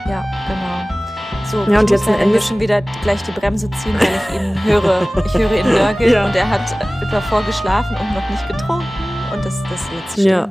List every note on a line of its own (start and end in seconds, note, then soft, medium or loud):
0.05 0.36 C2 medium
0.05 0.93 G5 loud
0.33 0.46 C3 medium
0.33 0.46 A#3 medium
0.33 0.46 E4 medium
0.33 0.47 A4 medium
0.47 0.79 E2 medium
0.47 0.80 C3 medium
0.47 0.80 A#3 medium
0.47 0.80 E4 medium
0.47 0.80 A4 medium
0.90 1.21 E2 medium
0.90 1.33 E5 medium
1.17 1.30 C3 medium
1.17 1.31 A#3 medium
1.17 1.31 E4 medium
1.17 1.31 A4 medium
1.31 1.63 C2 medium
1.31 1.64 C3 medium
1.31 1.64 A#3 medium
1.31 1.65 E4 medium
1.31 1.65 A4 medium
1.31 1.78 E5 medium
1.75 2.06 C2 medium
1.75 2.61 C5 medium
2.02 2.15 C3 medium
2.02 2.16 A#3 medium
2.02 2.16 E4 medium
2.02 2.17 A4 medium
2.17 2.48 C2 medium
2.17 2.49 C3 medium
2.17 2.50 A#3 medium
2.17 2.50 E4 medium
2.17 2.50 A4 medium
2.59 2.90 C2 medium
2.87 3.00 C3 medium
2.87 3.01 A#3 medium
2.87 3.01 E4 medium
2.87 3.01 A4 medium
3.02 3.33 E2 medium
3.02 3.34 C3 medium
3.02 3.34 A#3 medium
3.02 3.34 E4 medium
3.02 3.34 A4 medium
3.44 3.75 C2 loud
3.72 3.86 C3 medium
3.72 3.86 A#3 medium
3.72 3.86 E4 medium
3.72 3.86 A4 medium
3.87 4.18 E2 medium
3.87 4.19 C3 medium
3.87 4.19 A#3 medium
3.87 4.19 E4 medium
3.87 4.19 A4 medium
4.29 4.60 E2 medium
4.57 4.71 C3 medium
4.57 4.71 A#3 medium
4.57 4.72 E4 medium
4.57 4.72 A4 medium
4.72 5.03 E2 medium
4.72 5.04 C3 medium
4.72 5.04 A#3 medium
4.72 5.04 E4 medium
4.72 5.05 A4 medium
4.72 5.12 C5 medium
5.14 5.45 F1 medium
5.14 5.99 D#5 medium
5.42 5.56 F2 medium
5.42 5.56 D#3 medium
5.42 5.57 A3 medium
5.42 5.56 D4 medium
5.56 5.87 F1 medium
5.56 5.89 F2 medium
5.56 5.89 D#3 medium
5.56 5.89 A3 medium
5.56 5.90 D4 medium
5.98 6.30 F1 medium
5.98 6.42 F5 medium
6.27 6.41 F2 medium
6.27 6.41 D#3 medium
6.27 6.42 A3 medium
6.27 6.41 D4 medium
6.41 6.72 A1 medium
6.41 6.74 F2 medium
6.41 6.74 D#3 medium
6.41 6.74 A3 medium
6.41 6.74 D4 medium
6.41 6.70 F#5 loud
6.69 6.82 G5 medium
6.83 7.14 F1 medium
6.83 7.34 F5 loud
7.11 7.25 F2 medium
7.11 7.25 D#3 medium
7.11 7.26 A3 medium
7.11 7.26 D4 medium
7.25 7.56 A1 medium
7.25 7.58 F2 medium
7.25 7.58 D#3 medium
7.25 7.59 A3 medium
7.25 7.59 D4 medium
7.34 7.54 D#5 loud
7.54 7.70 D#5 medium
7.68 7.99 A1 medium
7.68 7.96 F5 medium
7.95 8.09 F2 medium
7.95 8.09 D#3 medium
7.95 8.10 A3 medium
7.95 8.10 D4 medium
7.95 8.40 G5 medium
8.10 8.41 A#1 medium
8.10 8.43 F2 medium
8.10 8.43 D#3 medium
8.10 8.43 A3 medium
8.10 8.43 D4 medium
8.38 8.53 F5 medium
8.53 8.84 C2 medium
8.53 9.37 E5 medium
8.80 8.94 C3 medium
8.80 8.94 A#3 medium
8.80 8.95 E4 medium
8.80 8.95 A4 medium
8.95 9.27 C2 medium
8.95 9.27 C3 medium
8.95 9.28 A#3 medium
8.95 9.28 E4 medium
8.95 9.28 A4 medium
9.37 9.69 C2 medium
9.37 9.77 D5 medium
9.65 9.79 C3 medium
9.65 9.79 A#3 medium
9.65 9.79 E4 medium
9.65 9.80 A4 loud
9.80 10.12 E2 medium
9.80 10.12 C3 medium
9.80 10.13 A#3 medium
9.80 10.13 E4 medium
9.80 10.13 A4 medium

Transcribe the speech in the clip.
Ja, genau. So, Ja, ich und muss jetzt leider hier schon wieder gleich die Bremse ziehen, weil ich ihn höre. Ich höre ihn nörgeln Ja. und er hat davor geschlafen und noch nicht getrunken. Und das, das letzte Stillen, Ja.